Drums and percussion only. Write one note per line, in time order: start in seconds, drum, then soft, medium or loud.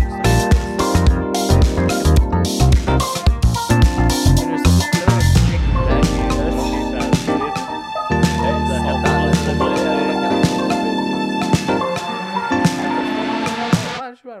0.24 cross-stick medium
0.24 open hi-hat loud
0.40 closed hi-hat medium
0.51 kick loud
0.51 snare loud
0.51 closed hi-hat medium
0.79 open hi-hat medium
0.95 cross-stick medium
0.95 closed hi-hat medium
1.07 kick loud
1.07 closed hi-hat medium
1.35 open hi-hat loud
1.50 closed hi-hat medium
1.62 kick loud
1.62 snare loud
1.62 closed hi-hat medium
1.89 cross-stick medium
1.89 open hi-hat medium
2.05 closed hi-hat medium
2.16 kick medium
2.16 closed hi-hat medium
2.45 open hi-hat medium
2.60 cross-stick medium
2.60 closed hi-hat medium
2.72 kick loud
2.72 snare loud
2.72 closed hi-hat medium
3.00 open hi-hat loud
3.15 cross-stick medium
3.15 closed hi-hat medium
3.27 kick loud
3.27 closed hi-hat medium
3.42 kick medium
3.42 open hi-hat medium
3.54 open hi-hat loud
3.70 closed hi-hat medium
3.82 kick loud
3.82 snare loud
3.82 closed hi-hat medium
4.10 open hi-hat loud
4.26 closed hi-hat medium
4.37 closed hi-hat medium
4.65 cross-stick medium
4.65 open hi-hat loud
4.80 closed hi-hat medium
4.93 snare medium
4.93 closed hi-hat medium
5.08 snare medium
5.20 open hi-hat medium
5.35 snare medium
5.35 closed hi-hat medium
6.03 snare loud
6.30 cross-stick medium
7.00 cross-stick medium
7.13 snare loud
7.56 cross-stick medium
8.23 snare loud
9.06 cross-stick medium
9.33 snare loud
9.76 cross-stick medium
10.43 snare loud
10.70 cross-stick medium
11.42 cross-stick medium
11.53 snare loud
11.96 cross-stick medium
12.65 snare loud
13.46 cross-stick medium
13.73 snare loud